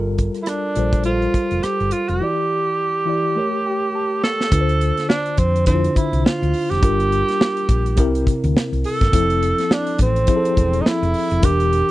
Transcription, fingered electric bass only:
0.00 0.28 G1 medium
0.77 1.25 A#1 medium
1.51 1.61 F1 medium
1.64 muted fingered electric bass stroke soft
1.80 1.90 G1 medium
2.09 2.19 F1 medium
4.52 4.90 D2 loud
5.38 5.87 F2 loud
5.97 muted fingered electric bass stroke soft
6.13 6.23 C2 medium
6.42 6.52 D2 medium
6.71 6.81 F1 medium
6.83 7.21 G1 loud
7.69 7.98 A#1 medium
7.98 8.22 C2 medium
8.27 muted fingered electric bass stroke soft
8.44 8.54 D2 medium
8.55 muted fingered electric bass stroke soft
8.72 8.82 C2 medium
9.01 9.11 G1 medium
9.14 9.52 F1 loud
10.00 10.24 A1 loud
10.57 10.81 E1 medium
11.02 11.12 F1 loud
11.31 11.41 F1 medium
11.43 11.81 E1 medium

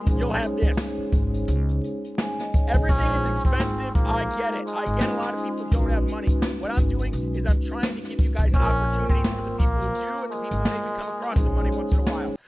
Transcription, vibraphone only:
0.01 2.82 G#3 medium
0.01 2.83 C#4 medium
0.06 2.85 D#4 medium
0.06 2.15 G#4 medium
0.10 0.16 C5 medium
0.17 2.20 C#5 medium
2.19 2.38 G#5 medium
2.40 2.53 D#5 medium
2.54 2.73 C#5 medium
2.74 3.08 G#4 medium
2.86 4.95 G#3 medium
2.90 4.97 D#4 medium
2.90 4.99 F4 medium
2.95 5.00 C5 medium
4.98 5.64 G#3 soft
4.98 5.67 C#4 medium
4.98 5.69 D#4 medium
4.98 5.72 F4 medium
5.03 5.72 C5 medium
5.66 8.47 G#3 medium
5.66 8.48 C#4 medium
5.70 8.49 D#4 medium
5.70 8.50 F#4 medium
5.75 8.51 B4 medium
8.49 11.30 A#3 medium
8.49 11.31 C5 medium
8.56 11.33 F4 medium
8.56 11.34 A#4 medium
11.31 12.36 G#3 medium
11.31 12.36 C#4 medium
11.35 12.36 D#4 medium
11.35 12.36 G#4 medium
11.40 11.45 C5 medium
11.46 12.36 C#5 medium

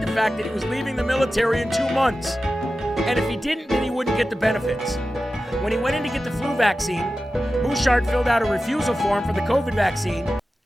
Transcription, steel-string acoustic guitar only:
0.06 0.42 D3 medium
0.06 0.43 A3 medium
0.06 0.43 B3 medium
0.06 0.44 F#4 medium
0.44 0.61 D3 medium
0.44 0.62 A3 medium
0.44 0.61 B3 medium
0.44 0.60 F#4 soft
0.61 0.79 A3 medium
0.61 0.80 B3 medium
0.61 0.79 F#4 medium
0.80 muted steel-string acoustic guitar stroke medium
1.16 1.52 D3 medium
1.16 1.52 A3 medium
1.16 1.53 B3 medium
1.16 1.53 F#4 medium
1.52 1.88 B2 medium
1.52 1.87 E3 medium
1.52 1.89 G#3 medium
1.52 1.89 B3 medium
1.52 1.89 F#4 medium
1.89 2.06 E3 medium
1.89 2.07 G#3 medium
1.89 2.07 B3 medium
1.89 2.06 F#4 medium
2.07 2.25 E3 medium
2.07 2.25 G#3 medium
2.07 2.25 B3 medium
2.07 2.25 F#4 medium
2.25 muted steel-string acoustic guitar stroke medium
2.62 2.97 E3 soft
2.62 2.97 G#3 soft
2.62 2.98 B3 medium
2.62 2.98 F#4 medium
2.98 3.10 G#3 medium
2.98 3.10 A3 medium
2.98 3.10 C#4 medium
3.15 3.27 G#3 loud
3.15 3.28 A3 medium
3.15 3.28 C#4 loud
3.71 3.83 G#3 loud
3.71 3.83 A3 medium
3.71 3.83 C#4 medium
4.07 4.19 G#3 loud
4.07 4.19 A3 medium
4.07 4.19 C#4 medium
4.42 4.97 B2 medium
4.42 4.97 D3 medium
4.42 4.97 A3 medium
4.42 4.97 B3 medium
4.42 4.96 F#4 medium
4.97 5.14 D3 medium
4.97 5.14 A3 medium
4.97 5.14 B3 medium
4.97 5.15 F#4 medium
5.14 muted steel-string acoustic guitar stroke medium
5.51 5.87 D3 medium
5.51 5.88 A3 medium
5.51 5.88 B3 medium
5.51 5.89 F#4 medium
5.87 6.42 B2 medium
5.87 6.42 D3 medium
5.87 6.42 G#3 medium
5.87 6.43 B3 medium
5.87 6.41 E4 medium
6.42 6.60 D3 medium
6.42 6.60 G#3 medium
6.42 6.61 B3 medium
6.42 6.60 E4 medium
6.60 muted steel-string acoustic guitar stroke medium
6.99 7.34 G#3 medium
6.99 7.34 B3 medium
6.99 7.35 E4 medium
7.34 7.88 B2 medium
7.34 7.89 D3 medium
7.34 7.89 A3 medium
7.34 7.89 B3 medium
7.34 7.87 F#4 medium
7.88 8.06 D3 medium
7.88 8.07 A3 medium
7.88 8.07 B3 medium
7.88 8.06 F#4 medium
8.07 muted steel-string acoustic guitar stroke medium
8.44 8.78 D3 medium
8.44 8.79 A3 medium
8.44 8.80 B3 medium
8.44 8.81 F#4 medium
8.79 9.34 B2 medium
8.79 9.34 D3 medium
8.79 9.34 G#3 medium
8.79 9.34 B3 medium
8.79 9.32 E4 medium
9.34 9.52 D3 medium
9.34 9.53 G#3 medium
9.34 9.53 B3 medium
9.34 9.52 E4 medium
9.53 muted steel-string acoustic guitar stroke medium
9.88 10.25 D3 medium
9.88 10.26 G#3 medium
9.88 10.26 B3 medium
9.88 10.26 E4 medium
10.26 10.40 B2 medium
10.26 10.40 D3 medium
10.26 10.40 A3 medium
10.26 10.40 B3 medium
10.26 10.40 F#4 medium

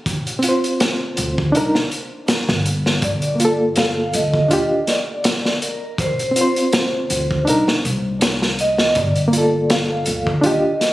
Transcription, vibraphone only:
3.04 3.73 D5 loud
3.76 4.15 F5 loud
4.15 4.91 D#5 loud
4.88 5.58 D5 loud
5.62 5.97 A#4 medium
6.00 6.34 C5 medium
6.36 7.43 C5 medium
8.61 8.98 D#5 loud
8.97 9.73 D5 loud
9.71 10.40 F5 loud
10.45 10.93 D#5 medium

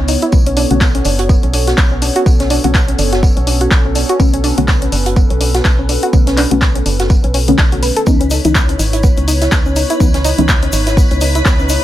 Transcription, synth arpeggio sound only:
0.08 0.22 D#4 medium
0.22 0.26 E4 loud
0.33 0.42 B3 loud
0.47 0.53 C#4 loud
0.57 0.70 D4 loud
0.71 0.75 F#4 medium
0.81 0.90 B3 loud
0.95 0.99 C#4 medium
1.05 1.18 D4 medium
1.19 1.26 F#4 medium
1.29 1.39 B3 loud
1.43 1.53 C#4 medium
1.54 1.63 D4 medium
1.67 1.72 F#4 medium
1.78 1.87 B3 medium
1.92 1.96 C#4 medium
2.02 2.15 D4 medium
2.16 2.20 F#4 loud
2.26 2.35 B3 loud
2.40 2.47 C#4 loud
2.50 2.64 D4 loud
2.64 2.68 F#4 medium
2.75 2.84 B3 loud
2.88 2.92 C#4 medium
2.99 3.12 D4 medium
3.13 3.19 F#4 medium
3.23 3.32 B3 loud
3.37 3.47 C#4 medium
3.47 3.56 D4 medium
3.61 3.65 F#4 medium
3.71 3.80 B3 medium
3.85 3.89 C#4 medium
3.95 4.09 D4 medium
4.09 4.13 F#4 loud
4.20 4.29 B3 loud
4.33 4.40 C#4 medium
4.44 4.57 D4 loud
4.58 4.62 F#4 medium
4.68 4.77 B3 loud
4.82 4.86 C#4 medium
4.92 5.05 D4 medium
5.06 5.13 F#4 medium
5.16 5.26 B3 loud
5.30 5.40 C#4 medium
5.41 5.50 D4 medium
5.55 5.59 F#4 medium
5.65 5.74 B3 medium
5.79 5.83 C#4 medium
5.89 6.02 D4 medium
6.03 6.07 F#4 loud
6.13 6.22 B3 loud
6.27 6.34 C#4 loud
6.37 6.51 D4 loud
6.51 6.55 F#4 medium
6.62 6.71 B3 loud
6.76 6.80 C#4 medium
6.86 6.99 D4 medium
7.00 7.06 F#4 medium
7.10 7.19 B3 loud
7.24 7.33 C#4 medium
7.34 7.40 C#4 loud
7.48 7.55 B3 medium
7.58 7.68 D4 loud
7.72 7.79 F#4 medium
7.83 7.96 B4 medium
7.96 8.06 A4 loud
8.07 8.16 B3 loud
8.21 8.27 C#4 loud
8.31 8.44 D#4 loud
8.45 8.49 E4 medium
8.55 8.64 B3 loud
8.69 8.73 C#4 medium
8.79 8.93 D#4 medium
8.93 9.00 E4 medium
9.04 9.13 B3 medium
9.17 9.27 C#4 medium
9.28 9.37 D#4 medium
9.42 9.46 E4 medium
9.52 9.61 B3 medium
9.66 9.70 C#4 medium
9.76 9.89 D#4 medium
9.90 9.94 E4 loud
10.00 10.10 B3 loud
10.14 10.21 C#4 medium
10.25 10.38 D#4 loud
10.38 10.43 E4 medium
10.49 10.58 B3 loud
10.63 10.67 C#4 medium
10.73 10.86 D#4 medium
10.87 10.94 E4 medium
10.97 11.06 B3 loud
11.11 11.21 C#4 medium
11.21 11.30 D#4 medium
11.35 11.39 E4 medium
11.46 11.55 B3 medium
11.59 11.63 C#4 medium
11.70 11.83 D#4 medium

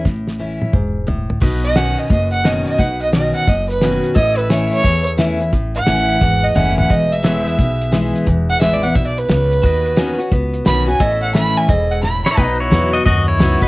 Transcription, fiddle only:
1.64 1.78 D#5 loud
1.76 2.01 F#5 medium
1.99 2.10 D#5 medium
2.10 2.32 D#5 medium
2.32 2.47 F#5 medium
2.45 2.66 D#5 medium
2.67 2.81 D#5 medium
2.79 3.01 F#5 medium
3.02 3.13 D#5 medium
3.14 3.35 D#5 medium
3.35 3.50 F#5 medium
3.48 3.69 D#5 medium
3.69 4.03 B4 medium
4.16 4.39 D#5 loud
4.38 4.52 B4 medium
4.50 4.71 C#5 medium
4.72 5.05 C#5 loud
5.76 6.45 F#5 loud
6.44 6.57 D#5 medium
6.56 6.77 F#5 loud
6.79 6.92 F#5 medium
6.90 7.14 D#5 medium
7.13 8.12 E5 medium
8.50 8.61 F#5 loud
8.61 8.75 E5 medium
8.73 8.85 D5 medium
8.83 8.97 F#5 medium
8.95 9.06 E5 medium
9.07 9.20 D5 medium
9.19 10.18 B4 loud
10.66 10.88 B5 loud
10.89 11.02 G#5 loud
11.01 11.22 D#5 loud
11.23 11.34 F#5 medium
11.35 11.59 B5 loud
11.57 11.71 G#5 loud
11.69 11.93 D#5 medium
11.91 12.03 F#5 medium
12.04 12.24 B5 medium
12.25 12.37 B5 loud

